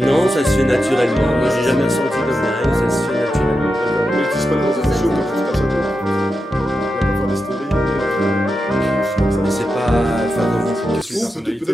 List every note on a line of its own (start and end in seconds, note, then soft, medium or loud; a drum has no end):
0.00 0.24 C2 medium
0.00 0.46 G4 medium
0.00 0.46 D5 loud
0.24 0.33 G3 medium
0.24 0.33 D#4 medium
0.24 snare soft
0.45 0.84 G2 medium
0.45 1.15 G4 medium
0.45 1.14 C5 loud
0.45 kick medium
0.71 0.80 G3 medium
0.71 0.81 D#4 medium
0.71 snare soft
0.83 snare soft
0.93 1.02 G3 soft
0.93 1.05 D#4 medium
0.93 snare soft
1.06 snare soft
1.13 1.43 D#2 medium
1.13 1.62 A#4 medium
1.13 1.63 D#5 loud
1.13 kick medium
1.42 1.52 G3 medium
1.42 1.52 D#4 medium
1.42 snare soft
1.61 1.93 A#1 loud
1.61 1.75 A#4 medium
1.61 1.76 D5 loud
1.68 snare soft
1.73 1.80 C5 medium
1.73 1.79 D#5 loud
1.78 2.10 A#4 loud
1.78 2.10 D5 loud
1.90 2.00 G3 medium
1.90 2.01 D#4 medium
1.90 snare soft
2.04 snare soft
2.10 2.42 D#2 medium
2.10 2.24 G4 medium
2.10 2.23 C5 loud
2.15 snare soft
2.21 2.29 A#4 medium
2.21 2.60 C5 loud
2.21 2.26 D5 medium
2.27 2.61 A4 medium
2.40 2.50 G3 medium
2.40 2.50 D#4 medium
2.40 snare soft
2.60 3.11 G4 medium
2.60 3.11 A#4 loud
2.64 3.03 A#1 medium
2.64 kick medium
2.87 2.97 G3 medium
2.87 2.97 D#4 medium
2.87 snare soft
3.01 snare soft
3.09 3.21 G3 medium
3.09 3.22 D#4 medium
3.09 3.33 A#4 medium
3.09 3.31 D5 loud
3.09 snare soft
3.24 snare soft
3.29 3.56 F#4 medium
3.29 3.59 A4 loud
3.34 3.61 D2 loud
3.34 kick medium
3.56 3.70 F#3 medium
3.56 3.70 D4 medium
3.56 4.11 F#4 medium
3.56 4.09 A#4 loud
3.73 snare soft
3.84 4.11 A1 medium
3.84 snare soft
4.07 4.18 F#3 medium
4.07 4.31 A4 medium
4.07 4.33 C5 loud
4.07 snare soft
4.11 4.21 D4 medium
4.22 snare soft
4.31 4.61 D2 medium
4.31 4.84 A4 medium
4.31 4.80 D5 loud
4.31 snare soft
4.59 4.69 F#3 medium
4.59 4.72 D4 medium
4.59 snare soft
4.79 5.20 A1 medium
4.79 5.09 D4 medium
4.79 5.08 F#4 medium
4.84 kick medium
5.06 5.18 F#3 medium
5.06 5.16 D4 medium
5.06 5.31 F#4 medium
5.06 5.28 A4 medium
5.06 snare soft
5.20 snare soft
5.27 5.51 G4 medium
5.27 5.51 A#4 medium
5.32 5.42 F#3 soft
5.32 5.41 D4 medium
5.32 snare soft
5.44 snare soft
5.51 5.80 C2 medium
5.51 6.03 G4 medium
5.51 6.04 C5 medium
5.51 kick medium
5.69 snare soft
5.81 5.90 G3 medium
5.81 5.90 D#4 soft
5.81 snare soft
6.01 6.29 G2 medium
6.01 6.29 G4 medium
6.01 6.29 A#4 medium
6.01 snare soft
6.17 snare soft
6.29 6.38 G3 medium
6.29 6.39 D#4 medium
6.29 snare soft
6.51 6.78 C2 medium
6.51 6.59 G4 medium
6.51 6.61 C5 medium
6.51 kick medium
6.51 snare soft
6.59 6.67 G4 medium
6.59 6.67 A#4 medium
6.66 7.48 G4 medium
6.66 7.47 C5 medium
6.66 snare soft
6.77 6.87 G3 soft
6.77 6.87 D#4 medium
6.77 snare soft
7.01 7.39 G2 medium
7.01 kick medium
7.25 7.34 G3 medium
7.25 7.34 D#4 soft
7.25 snare soft
7.45 7.56 G3 medium
7.45 7.55 D#4 medium
7.50 snare soft
7.70 7.97 C2 medium
7.70 7.80 G3 medium
7.70 7.81 D#4 medium
7.70 7.99 G4 medium
7.70 8.00 A#4 medium
7.70 kick medium
7.85 snare soft
7.95 8.05 G3 medium
7.95 8.06 D#4 medium
7.95 8.50 G4 medium
7.95 8.47 C5 loud
7.95 snare soft
8.09 snare soft
8.17 8.46 G2 medium
8.17 8.28 G3 medium
8.17 8.29 D#4 medium
8.17 snare soft
8.45 8.54 G3 soft
8.45 8.55 D#4 soft
8.45 8.72 A#4 medium
8.45 8.71 D5 loud
8.45 snare soft
8.58 snare soft
8.67 8.96 C2 medium
8.67 8.78 G3 medium
8.67 8.81 D#4 medium
8.67 9.19 C5 loud
8.67 9.18 D#5 medium
8.67 snare soft
8.95 9.04 G3 medium
8.95 9.05 D#4 medium
9.17 9.55 G2 medium
9.17 9.27 G3 medium
9.17 9.29 D#4 medium
9.17 9.38 G4 medium
9.17 kick medium
9.21 9.38 D#4 medium
9.36 9.47 A4 soft
9.36 9.45 C5 medium
9.42 9.51 G3 medium
9.42 9.52 D#4 medium
9.42 9.66 G4 medium
9.42 9.65 A#4 medium
9.42 snare soft
9.55 snare soft
9.65 9.75 G3 medium
9.65 9.74 D#4 medium
9.65 9.93 F#4 medium
9.65 9.89 A4 medium
9.65 snare soft
9.78 snare soft
9.86 10.13 D#2 medium
9.86 9.96 G3 medium
9.86 9.98 A#3 medium
9.86 10.38 G4 loud
9.86 kick medium
9.91 10.40 D#4 medium
10.03 snare soft
10.13 10.22 G3 medium
10.13 10.24 A#3 medium
10.13 snare soft
10.26 snare soft
10.35 10.62 A#1 medium
10.35 10.46 G3 medium
10.35 10.47 A#3 medium
10.35 10.65 F#4 medium
10.35 snare soft
10.40 10.65 D#4 medium
10.62 10.71 G3 medium
10.62 10.72 A#3 medium
10.62 10.86 D#4 medium
10.62 10.85 G4 medium
10.62 snare soft
10.76 snare soft
10.83 11.01 D#2 medium
10.83 10.95 G3 medium
10.83 10.94 A#3 medium
10.83 11.01 D#4 medium
10.83 11.01 A4 medium
10.88 snare soft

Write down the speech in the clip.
Non, ça se fait ah naturellement. Moi, j'ai jamais ressenti comme des règles, ça se fait naturellement. D'accord. Mais il n'utilise pas les réseaux sociaux comme tout à chacun, en fait. Il va pas faire des stories, euh, non. juste comme ça. Mais c'est pas, enfin quand vous. C'est une question de personnalité.